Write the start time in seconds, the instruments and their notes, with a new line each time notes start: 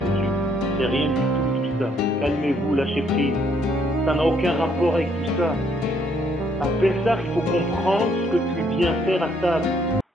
Already playing: nylon-string guitar F3 A#3 C#4, trombone G3, string section C#5
0.06 upright bass G1, nylon-string guitar G2, string section A#3 F4 G4
0.61 nylon-string guitar F3 A#3 C#4
0.89 trombone C4
1.16 upright bass C2, nylon-string guitar C3 G3 A#3 E4, string section A#3 E4 C5
1.43 upright bass C3
1.71 upright bass A#2
1.98 upright bass G2, nylon-string guitar G#3 D#4 G4
2.25 upright bass F2, nylon-string guitar F3, string section D#4 G4 F5
2.56 trombone G3
2.83 trombone G#3
3.08 nylon-string guitar G#3 D#4 G4, trombone B3
3.34 upright bass C2, nylon-string guitar C3
3.39 trombone C4
3.62 nylon-string guitar G#3 D#4 G4
3.66 trombone C#4
3.94 trombone D#4
4.21 trombone C4
4.44 nylon-string guitar F2 D#3 A3 C#4, upright bass F2, string section A4 C#5
4.50 trombone C#4
4.75 trombone C4
5.04 trombone A#3
5.27 nylon-string guitar D#3 A3 C#4, trombone A3
5.54 upright bass C2, trombone G3
5.82 trombone C3, nylon-string guitar D#3 A3 C#4
6.11 trombone D#3
6.38 trombone G3
6.62 upright bass A#1, trombone G#3, nylon-string guitar A#3 C#4 G#4 C5, string section C#4 A#4 C5 G#5
6.93 trombone G3
7.21 trombone D#3
7.46 trombone F3, nylon-string guitar C#4 G#4 C5
7.73 upright bass F2, nylon-string guitar F3, trombone G3
7.99 trombone A#3, nylon-string guitar C#4 G#4 C5
8.29 trombone C4
8.56 trombone A3
8.82 upright bass D#2, nylon-string guitar D#3 F#3 C#4 F4, trombone A#3, string section D#4 C#5 F5
9.11 trombone C#3
9.39 trombone F3
9.63 nylon-string guitar F#3 C4 F4, trombone C4
9.90 upright bass G#1, nylon-string guitar G#2, string section C4 A#4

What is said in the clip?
foutu. C'est rien du tout tout ça. Calmez-vous, lâchez prise. Ça n'a aucun rapport avec tout ça. À Pessah, il faut comprendre ce que tu viens faire à table.